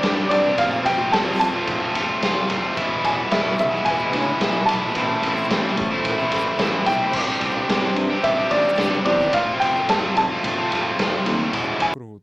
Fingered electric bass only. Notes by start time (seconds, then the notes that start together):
0.04 G2
0.31 G2
0.58 F1
0.85 F1
1.13 F1
1.41 F1
1.68 F1
1.95 F1
2.22 F1
2.50 F1
2.77 E1
3.04 E1
3.32 E1
3.59 B1
3.86 E1
4.13 D2
4.40 B1
4.67 B1
4.95 A1
5.22 A1
5.50 A1
5.76 A1
6.04 A1
6.31 A1
6.59 A1
6.87 B1
7.14 C2
7.41 C2
7.69 C2
7.95 G2
8.24 C2
8.51 A1
8.79 G2
9.06 E2
9.33 F1
9.61 F1
9.90 F1
10.17 F1
10.44 F1
10.71 F1
10.99 F1
11.26 D#2
11.53 E1
11.80 E1